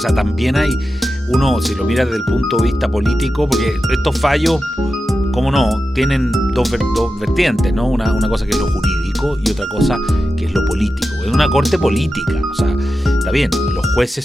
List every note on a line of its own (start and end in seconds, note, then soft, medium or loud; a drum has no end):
0.09 0.51 D#2 loud
0.09 0.52 G3 medium
0.09 0.52 A#3 medium
0.09 0.52 D#4 medium
0.09 0.52 G4 loud
0.09 kick loud
0.09 closed hi-hat medium
0.55 0.97 C2 medium
0.55 0.69 G3 medium
0.55 0.70 A#3 medium
0.55 0.70 D#4 medium
0.55 0.70 G4 medium
0.55 0.81 F6 medium
0.55 kick medium
0.71 closed hi-hat medium
1.02 1.30 C#2 medium
1.02 1.28 G6 medium
1.02 snare loud
1.34 1.76 D#2 loud
1.34 1.77 G3 medium
1.34 1.77 A#3 medium
1.34 1.77 D#4 medium
1.34 1.77 G4 loud
1.34 1.78 D#6 loud
1.34 kick medium
1.34 closed hi-hat medium
1.65 snare loud
1.80 2.08 D#2 medium
1.80 1.94 G3 medium
1.80 1.95 A#3 medium
1.80 1.95 D#4 medium
1.80 1.95 G4 medium
1.96 closed hi-hat medium
2.12 2.25 F6 medium
2.27 2.41 C2 loud
2.27 2.41 G3 medium
2.27 2.41 A#3 medium
2.27 2.42 D#4 medium
2.27 2.42 G4 medium
2.27 kick loud
2.43 2.56 D#6 medium
2.58 3.07 C#2 loud
2.58 3.02 G#3 loud
2.58 3.02 C#4 medium
2.58 3.02 F4 medium
2.58 3.02 G#4 loud
2.58 kick loud
2.58 closed hi-hat medium
3.05 3.47 A#1 loud
3.05 3.19 G#3 medium
3.05 3.19 C#4 medium
3.05 3.20 F4 medium
3.05 3.20 G#4 medium
3.05 3.31 F6 medium
3.05 kick loud
3.21 closed hi-hat medium
3.52 3.80 C2 medium
3.52 3.66 G#3 medium
3.52 3.66 C#4 medium
3.52 3.67 F4 medium
3.52 3.67 G#4 medium
3.52 3.78 D#6 medium
3.52 snare loud
3.68 kick medium
3.84 4.26 C#2 loud
3.84 4.28 F6 loud
3.84 kick loud
3.84 closed hi-hat medium
4.15 snare medium
4.31 4.58 C#2 medium
4.46 snare loud
4.46 closed hi-hat medium
4.62 4.75 F6 medium
4.77 4.91 A#1 loud
4.77 5.06 G#3 medium
4.77 5.06 C#4 medium
4.77 5.06 F4 medium
4.77 5.06 G#4 medium
4.93 5.06 D#6 medium
5.08 5.51 C2 loud
5.08 5.52 G3 medium
5.08 5.52 C4 medium
5.08 5.52 E4 medium
5.08 5.52 G4 loud
5.08 kick loud
5.08 closed hi-hat medium
5.55 5.97 C2 medium
5.55 5.69 G3 medium
5.55 5.70 C4 medium
5.55 5.70 E4 medium
5.55 5.70 G4 medium
5.55 5.81 E6 medium
5.55 kick loud
5.71 closed hi-hat medium
6.02 6.30 A#1 medium
6.02 6.28 F6 medium
6.33 6.76 C2 medium
6.33 6.77 G3 medium
6.33 6.77 C4 medium
6.33 6.77 E4 medium
6.33 6.77 G4 loud
6.33 6.47 E6 medium
6.33 kick medium
6.33 closed hi-hat medium
6.65 snare loud
6.80 7.08 C2 medium
6.80 6.94 G3 medium
6.80 6.95 C4 medium
6.80 6.95 E4 medium
6.80 6.95 G4 medium
6.80 6.93 C6 medium
6.80 kick loud
6.80 cross-stick loud
6.96 snare medium
6.96 closed hi-hat medium
7.27 7.41 G#1 loud
7.27 7.41 G3 medium
7.27 7.41 C4 medium
7.27 7.42 E4 medium
7.27 7.42 G4 medium
7.27 kick loud
7.58 8.01 F1 loud
7.58 8.02 G#3 medium
7.58 8.02 C4 medium
7.58 8.02 F4 medium
7.58 8.02 G#4 loud
7.58 kick loud
7.58 closed hi-hat medium
8.05 8.47 F1 loud
8.05 8.19 G#3 medium
8.05 8.19 C4 medium
8.05 8.20 F4 medium
8.05 8.20 G#4 medium
8.05 8.31 F6 medium
8.05 kick loud
8.21 closed hi-hat medium
8.52 8.80 G1 medium
8.52 8.66 G#3 medium
8.52 8.66 C4 medium
8.52 8.66 F4 medium
8.52 8.67 G#4 medium
8.52 8.78 D#6 medium
8.52 snare loud
8.68 kick medium
8.83 9.26 G#1 loud
8.83 9.28 F6 loud
8.83 kick loud
8.83 closed hi-hat medium
9.15 snare medium
9.30 9.58 G#1 loud
9.46 snare loud
9.46 closed hi-hat medium
9.62 9.75 F6 medium
9.77 9.91 F1 loud
9.77 10.06 G#3 medium
9.77 10.06 C4 medium
9.77 10.06 F4 medium
9.77 10.06 G#4 medium
9.93 10.06 D#6 medium
10.08 10.51 D#2 loud
10.08 10.52 G3 loud
10.08 10.52 A#3 medium
10.08 10.52 D#4 medium
10.08 10.52 G4 loud
10.08 kick loud
10.08 closed hi-hat medium
10.55 10.97 C2 medium
10.55 10.69 G3 medium
10.55 10.70 A#3 medium
10.55 10.70 D#4 medium
10.55 10.70 G4 medium
10.55 10.81 F6 medium
10.55 kick loud
10.71 closed hi-hat medium
11.02 11.30 C#2 medium
11.02 11.28 G6 medium
11.02 snare loud
11.33 11.76 D#2 loud
11.33 11.77 G3 medium
11.33 11.77 A#3 medium
11.33 11.77 D#4 medium
11.33 11.77 G4 loud
11.33 11.78 D#6 loud
11.33 kick loud
11.33 closed hi-hat medium
11.65 snare loud
11.80 12.08 D#2 medium
11.80 11.94 G3 medium
11.80 11.94 A#3 medium
11.80 11.95 D#4 medium
11.80 11.95 G4 medium
11.96 closed hi-hat medium
12.12 12.25 F6 medium
12.27 12.41 C2 loud
12.27 12.41 G3 medium
12.27 12.41 A#3 medium
12.27 12.41 D#4 medium
12.27 12.42 G4 medium
12.27 kick loud
12.43 12.56 D#6 medium
12.58 13.07 C#2 loud
12.58 13.02 G#3 medium
12.58 13.02 C#4 medium
12.58 13.02 F4 medium
12.58 13.02 G#4 loud
12.58 kick loud
12.58 closed hi-hat medium
13.05 13.47 A#1 medium
13.05 13.19 G#3 medium
13.05 13.20 C#4 medium
13.05 13.20 F4 medium
13.05 13.20 G#4 medium
13.05 13.31 F6 medium
13.05 kick loud
13.21 closed hi-hat medium
13.52 13.80 C2 medium
13.52 13.66 G#3 medium
13.52 13.66 C#4 medium
13.52 13.66 F4 medium
13.52 13.67 G#4 medium
13.52 13.78 D#6 medium
13.52 snare loud
13.68 kick medium
13.84 14.05 C#2 loud
13.84 14.05 F6 loud
13.84 kick loud
13.84 closed hi-hat medium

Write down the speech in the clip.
sea, también hay, uno, si lo mira desde el punto de vista político, porque estos fallos cómo no, tienen dos, dos vertientes, ¿no? Una, una, cosa que es lo jurídico y otra cosa que es lo político. Es una corte política, o sea, está bien, los jueces